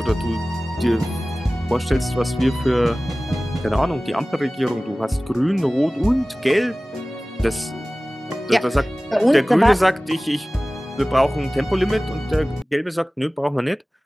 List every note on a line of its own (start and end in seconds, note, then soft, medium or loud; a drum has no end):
0.00 1.77 F#3 medium
0.00 1.88 F#3 medium
0.00 0.11 D#4 medium
0.00 0.18 D#4 medium
0.00 0.11 G#4 medium
0.00 2.22 B4 medium
0.00 1.05 A#5 loud
0.08 0.73 E2 medium
0.08 1.42 B2 medium
0.08 2.00 E3 medium
0.08 1.90 E3 medium
0.08 0.74 G#3 medium
0.08 1.90 G#3 medium
0.08 1.90 B3 medium
0.08 0.74 E4 medium
0.08 0.74 F#4 medium
0.08 3.72 F#4 medium
0.08 kick loud
0.08 closed hi-hat medium
0.54 3.29 F#4 medium
0.54 closed hi-hat medium
0.77 1.42 E2 medium
0.77 1.91 G#3 medium
0.77 1.92 E4 medium
0.77 1.91 F#4 medium
1.00 1.51 G#5 loud
1.00 snare loud
1.00 closed hi-hat medium
1.45 1.88 E2 medium
1.45 2.39 F#5 medium
1.45 kick loud
1.45 closed hi-hat medium
1.69 closed hi-hat medium
1.92 2.34 B1 medium
1.92 3.73 B2 medium
1.92 3.84 B2 medium
1.92 3.74 D#3 medium
1.92 3.74 F#3 medium
1.92 3.23 B3 medium
1.92 3.23 D#4 medium
1.92 3.74 D#4 medium
1.92 3.23 F#4 medium
1.92 kick medium
1.92 snare medium
2.37 3.26 C#2 medium
2.37 3.76 B4 medium
2.37 2.82 B5 medium
2.37 snare medium
2.84 3.79 G#5 loud
2.84 snare medium
3.08 snare medium
3.28 3.72 F#1 medium
3.28 3.72 B3 medium
3.28 3.72 D#4 medium
3.28 3.84 D#4 medium
3.28 3.73 G#4 medium
3.28 snare medium
3.54 snare medium
3.74 10.51 A#2 medium
3.74 5.08 C#3 soft
3.74 7.37 C#3 medium
3.74 7.40 F#3 medium
3.74 7.37 F#3 medium
3.74 4.61 A#3 medium
3.74 4.62 C#4 medium
3.74 7.37 C#4 medium
3.74 4.62 F#4 medium
3.74 7.37 F#4 medium
3.74 5.12 A#4 medium
3.74 5.13 F#5 medium
3.74 kick medium
3.74 closed hi-hat medium
4.20 6.94 F#4 soft
4.20 closed hi-hat soft
4.65 6.39 A#3 medium
4.65 6.39 C#4 medium
4.65 5.56 C#4 soft
4.65 6.40 G#4 medium
4.65 cross-stick loud
4.65 closed hi-hat medium
5.12 5.34 G#4 soft
5.12 kick medium
5.12 closed hi-hat medium
5.34 7.39 A#4 soft
5.34 closed hi-hat soft
5.57 6.02 C#4 medium
5.57 6.06 E5 medium
5.57 closed hi-hat medium
6.03 7.49 C#4 soft
6.03 6.98 D#5 medium
6.03 kick medium
6.03 closed hi-hat medium
6.49 cross-stick medium
6.49 closed hi-hat medium
6.93 7.37 A#3 medium
6.93 7.37 C#4 medium
6.93 7.37 F#4 medium
6.93 7.84 F#4 soft
6.93 7.44 C#5 medium
6.93 cross-stick soft
6.93 closed hi-hat medium
7.39 8.71 A#2 medium
7.39 10.89 D#3 medium
7.39 12.62 D#3 medium
7.39 12.62 F#3 medium
7.39 8.25 A#3 medium
7.39 8.26 D#4 medium
7.39 10.52 D#4 medium
7.39 12.62 F#4 medium
7.39 8.26 F#4 medium
7.39 8.75 A#4 medium
7.39 8.32 F#5 medium
7.39 kick medium
7.39 closed hi-hat medium
7.85 11.02 F#4 soft
7.85 closed hi-hat soft
8.29 10.01 F#3 medium
8.29 10.01 D#4 medium
8.29 9.65 D#4 medium
8.29 10.01 F#4 medium
8.29 8.73 D#5 medium
8.29 cross-stick medium
8.29 closed hi-hat medium
8.75 9.23 C#5 medium
8.75 kick medium
8.75 closed hi-hat medium
8.98 closed hi-hat soft
9.20 11.02 F#3 medium
9.20 9.66 B4 medium
9.20 closed hi-hat medium
9.65 11.88 D#4 medium
9.65 9.87 A#4 medium
9.65 kick medium
9.65 closed hi-hat medium
9.88 closed hi-hat soft
10.10 11.02 G#5 medium
10.10 cross-stick loud
10.10 closed hi-hat medium
10.53 10.98 B2 medium
10.53 12.62 G#3 medium
10.53 11.82 B3 medium
10.53 12.62 B3 medium
10.53 11.82 D#4 medium
10.53 11.82 G#4 medium
10.53 kick medium
10.53 cross-stick soft
10.53 closed hi-hat medium
10.99 11.63 B1 medium
10.99 12.62 B2 medium
10.99 12.33 G#4 medium
10.99 12.62 F#5 medium
10.99 closed hi-hat medium
11.44 12.62 F#4 medium
11.44 closed hi-hat soft
11.67 12.30 B1 medium
11.88 12.62 D#3 medium
11.88 12.62 B3 medium
11.88 12.62 G#4 medium
11.88 cross-stick medium
11.88 closed hi-hat medium
12.33 12.62 B1 medium
12.33 12.62 G#4 medium
12.33 kick medium
12.33 closed hi-hat medium
12.56 closed hi-hat soft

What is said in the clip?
Oder du dir vorstellst, was wir für, keine Ahnung, die Ampelregierung, du hast grün, rot und gelb. Das, da, Ja, da sagt, uns, der Grüne sagt, ich, ich, wir brauchen ein Tempolimit und der Gelbe sagt, nö, brauchen wir nicht.